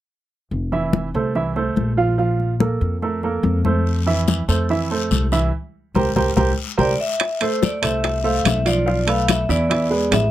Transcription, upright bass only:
0.51 F1
1.14 C2
1.76 A#1
2.81 F2
3.43 F2
4.48 F2
5.11 C2
5.95 C2
6.16 C2
6.36 C2
6.78 C2
7.83 C2
8.45 B1
9.49 E2
10.11 A1

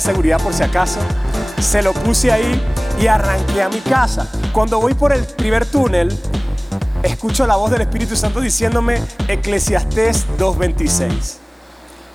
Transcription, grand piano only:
0.05 A#3 F4 G4 A#4
0.39 F3 E4 F4 G4 A4
0.62 F3 E4 F4 G4 C5
0.86 F3 E4 F4 G4 A4
1.34 F3 E4 F4 G4 D5
1.58 E4 F4 G4 A4
1.95 D3 D4 F4 A4 D5
2.29 D3 D4 F4 A4 C5
2.53 D3 D4 F4 A4 D5
2.77 C4 F4 A#4 C5 D5
3.24 C4 F4 A#4 C5 F5
3.48 C4 F4 A#4 C5 D5
3.86 F4 A#4 C5 E5

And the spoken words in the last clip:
seguridad por si acaso, se lo puse ahí y arranqué a mi casa. Cuando voy por el primer túnel, escucho la voz del Espíritu Santo diciéndome Eclesiastés 2.26.